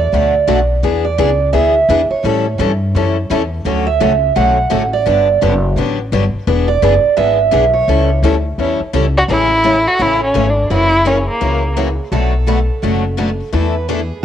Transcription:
Already playing: upright bass E2
0.00 steel-string acoustic guitar D5
0.12 upright bass D2, steel-string acoustic guitar B2 F#3 A3 D4 F#4 B4
0.47 upright bass B1, steel-string acoustic guitar B2 F#3 A3 D4 F#4 B4
0.83 upright bass E2, steel-string acoustic guitar E3 B3 D4 G#4 B4
1.05 steel-string acoustic guitar D5
1.18 upright bass C#2, steel-string acoustic guitar E3 B3 D4 G#4 B4
1.53 upright bass D2, steel-string acoustic guitar E3 B3 D4 G#4 B4 E5
1.88 upright bass E2, steel-string acoustic guitar E3 B3 D4 G#4 B4
2.10 steel-string acoustic guitar C#5, muted upright bass stroke
2.23 upright bass A2, steel-string acoustic guitar E3 G3 C#4 E4 A4
2.58 upright bass G2, steel-string acoustic guitar E3 G3 C#4 E4 A4
2.94 upright bass F#2, steel-string acoustic guitar E3 G3 C#4 E4 A4
3.30 upright bass E2, steel-string acoustic guitar E3 G3 C#4 E4 A4
3.64 upright bass D2, steel-string acoustic guitar D3 F#3 A3 C#4 F#4 A4
3.87 steel-string acoustic guitar E5
4.00 upright bass C#2, steel-string acoustic guitar D3 F#3 A3 C#4 F#4 A4
4.35 upright bass B1, steel-string acoustic guitar D3 F#3 A3 C#4 F#4 A4 F#5
4.70 upright bass A1, steel-string acoustic guitar D3 F#3 A3 C#4 F#4 A4
4.93 steel-string acoustic guitar D5
5.07 upright bass G1, steel-string acoustic guitar D3 F#3 B3 D4 G4
5.41 upright bass F#1, steel-string acoustic guitar D3 F#3 B3 D4 G4
5.76 upright bass A1, steel-string acoustic guitar D3 F#3 B3 D4 G4
6.12 upright bass G1, steel-string acoustic guitar D3 F#3 B3 D4 G4
6.34 muted upright bass stroke
6.47 upright bass E1, steel-string acoustic guitar E3 B3 D4 G#4 B4
6.68 steel-string acoustic guitar D5
6.82 upright bass F#1, steel-string acoustic guitar E3 B3 D4 G#4 B4
7.04 muted upright bass stroke
7.17 upright bass G#1, steel-string acoustic guitar E3 B3 D4 G#4 B4 E5
7.53 upright bass B1, steel-string acoustic guitar E3 B3 D4 G#4 B4
7.74 steel-string acoustic guitar C#5
7.87 upright bass C#2, steel-string acoustic guitar E3 G3 C#4 E4 A4
8.22 upright bass D2, steel-string acoustic guitar E3 G3 C#4 E4 A4
8.58 upright bass E2, steel-string acoustic guitar E3 G3 C#4 E4 A4
8.80 muted upright bass stroke
8.94 upright bass C#2, steel-string acoustic guitar E3 G3 C#4 E4 A4
9.18 violin F#4
9.28 upright bass A1, steel-string acoustic guitar C#3 E3 G#3 A3 C#4 E4 G#4 A4, violin E4
9.64 steel-string acoustic guitar C#3 E3 G#3 A3 C#4 E4 G#4 A4
9.87 violin F#4
9.98 upright bass A1, steel-string acoustic guitar C#3 E3 G#3 A3 C#4 E4 G#4 A4, violin E4
10.24 violin C#4
10.34 upright bass G#1, steel-string acoustic guitar C#3 E3 G#3 A3 C#4 E4 G#4 A4
10.50 violin D4
10.70 upright bass F#1, steel-string acoustic guitar C#3 E3 F#3 A#3 C#4 E4 F#4 G#4 A#4, violin E4
11.05 steel-string acoustic guitar C#3 E3 F#3 A#3 C#4 E4 F#4 A#4, violin C#4
11.29 violin A#3
11.41 upright bass C#2, steel-string acoustic guitar C#3 E3 F#3 A#3 C#4 E4 F#4 A#4
11.77 steel-string acoustic guitar C#3 E3 F#3 A#3 C#4 E4 F#4 A#4
12.12 upright bass B1, steel-string acoustic guitar B2 F#3 A3 D4 F#4 A4 B4
12.46 steel-string acoustic guitar B2 F#3 A3 D4 F#4 B4
12.82 upright bass F#1, steel-string acoustic guitar B2 F#3 A3 D4 F#4 B4
13.17 steel-string acoustic guitar B2 F#3 A3 D4 F#4 B4
13.53 upright bass E2, steel-string acoustic guitar E3 A3 D4 E4 A4 B4
13.88 steel-string acoustic guitar E3 A3 D4 E4 G#4 A4

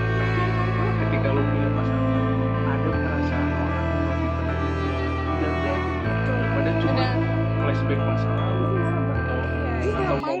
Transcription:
Already playing: picked electric bass A1, clean electric guitar A2 E3 E4, ambient pad E4 A4 C5 E5, cello F#4, glockenspiel G6
0.21 clean electric guitar E4
0.59 clean electric guitar C4, glockenspiel D6
0.98 clean electric guitar E4, cello E4
1.36 clean electric guitar C4, cello D4, glockenspiel E6
1.76 clean electric guitar E3, cello C4, glockenspiel D6
2.15 clean electric guitar G3, glockenspiel D6
2.53 cello C4, clean electric guitar C4
2.92 picked electric bass E1, clean electric guitar E2, cello D4, ambient pad E4 B4 D5, glockenspiel G6
3.32 clean electric guitar E4
3.69 clean electric guitar D4, cello E4, glockenspiel D6
4.10 clean electric guitar E4
4.49 clean electric guitar D4, cello G4, glockenspiel E6
4.87 clean electric guitar E3, glockenspiel D6
5.26 clean electric guitar G3, cello F#4, glockenspiel D6
5.66 clean electric guitar D4
6.04 picked electric bass A1, clean electric guitar A2, cello E4, ambient pad A4 C5, glockenspiel G6
6.43 clean electric guitar E4
6.82 clean electric guitar C4, glockenspiel D6
7.21 clean electric guitar E4
7.60 clean electric guitar C4, glockenspiel E6
7.99 clean electric guitar E3, glockenspiel D6
8.38 clean electric guitar G3, glockenspiel D6
8.76 clean electric guitar C4
9.15 picked electric bass E1, clean electric guitar E2, ambient pad G3 D4 E4 B4 E5, glockenspiel G6
9.55 clean electric guitar B2
9.93 picked electric bass D2, clean electric guitar E3, glockenspiel D6

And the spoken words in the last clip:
Tapi Mm-mm. ketika lu punya pasangan ada perasaan orang yang lebih penting yang harus lu jaga gitu Betul. daripada cuma flashback masa lalu Bener, kan, bener. atau iya Iya, atau ngapain?